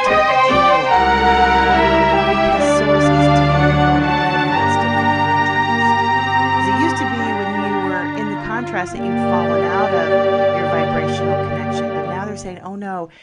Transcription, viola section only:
0.09 0.18 G#3 medium
0.09 0.17 C4 medium
0.50 0.58 G#3 medium
0.50 0.58 C4 medium
0.91 2.56 G3 medium
0.91 2.56 E4 medium
2.58 3.51 G3 medium
2.58 3.51 D4 medium
3.52 4.53 F#3 medium
3.52 4.54 D4 medium
4.56 5.52 A#3 soft
4.56 5.50 D4 medium
5.62 6.11 A#3 medium
6.15 7.23 C4 medium
7.23 8.38 D4 soft
8.38 8.96 F4 soft
8.96 12.07 A#3 soft
8.96 12.07 G4 soft

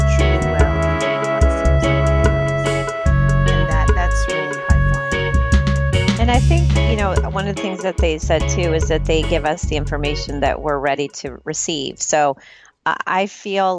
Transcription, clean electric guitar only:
0.19 0.33 E4 medium
0.19 0.34 G#4 loud
0.19 0.34 C#5 loud
1.01 1.16 E4 medium
1.01 1.16 G#4 loud
1.01 1.16 C#5 loud
1.82 1.97 E4 medium
1.82 1.98 G#4 loud
1.82 1.98 C#5 loud
2.47 muted clean electric guitar stroke medium
2.64 2.80 E4 medium
2.64 2.80 G#4 medium
2.64 2.80 C#5 medium
3.46 3.61 F#4 medium
3.46 3.62 A#4 medium
3.46 3.62 C#5 loud
4.28 4.44 F#4 medium
4.28 4.44 A#4 medium
4.28 4.44 C#5 medium
5.12 5.27 F#4 medium
5.12 5.27 A#4 medium
5.12 5.27 C#5 medium
5.75 muted clean electric guitar stroke soft
5.93 6.08 F#4 medium
5.93 6.09 A#4 medium
5.93 6.09 C#5 medium
6.75 6.90 E4 medium
6.75 6.91 G#4 loud
6.75 6.91 C#5 loud
7.56 7.72 E4 medium
7.56 7.72 G#4 medium
7.56 7.73 C#5 medium
7.80 muted clean electric guitar stroke soft
8.39 8.55 E4 medium
8.39 8.55 G#4 loud
8.39 8.56 C#5 loud
8.63 8.73 E4 medium
8.63 8.73 G#4 medium
8.63 8.72 C#5 medium
9.22 9.37 E4 medium
9.22 9.37 G#4 medium
9.22 9.38 C#5 loud
10.04 10.19 F#4 medium
10.04 10.20 A#4 medium
10.04 10.20 C#5 loud
10.86 11.01 F#4 medium
10.86 11.02 A#4 medium
10.86 11.02 C#5 medium
11.09 muted clean electric guitar stroke soft
11.69 11.84 F#4 medium
11.69 11.84 A#4 medium
11.69 11.84 C#5 medium
11.91 12.01 F#4 medium
11.91 12.01 A#4 medium
11.91 12.01 C#5 medium
12.51 12.66 F#4 medium
12.51 12.66 A#4 medium
12.51 12.67 C#5 medium

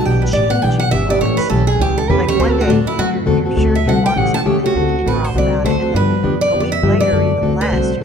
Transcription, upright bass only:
0.04 0.32 B1 medium
0.33 0.61 A1 loud
0.62 0.91 B1 medium
0.92 1.20 G1 medium
1.21 1.37 A1 medium
1.38 muted upright bass stroke soft
1.50 1.78 B1 loud
1.79 2.08 C#2 medium
2.09 2.38 E2 medium
2.39 2.67 D2 medium
2.68 2.84 A2 loud
2.85 muted upright bass stroke soft
2.97 3.26 F#2 medium
3.27 3.56 E2 loud
3.56 3.85 D2 loud
3.85 4.14 C2 loud
4.15 4.31 A1 medium
4.32 muted upright bass stroke soft
4.44 4.73 C#2 medium
4.75 5.04 D2 medium
5.05 5.33 A1 medium
5.34 5.63 C2 medium
5.64 5.93 D2 medium
5.94 6.22 G2 medium
6.23 6.52 E2 medium
6.52 6.81 F2 medium
6.82 7.11 G2 medium
7.12 7.41 F#2 medium
7.41 7.70 D2 medium
7.71 8.00 C2 medium

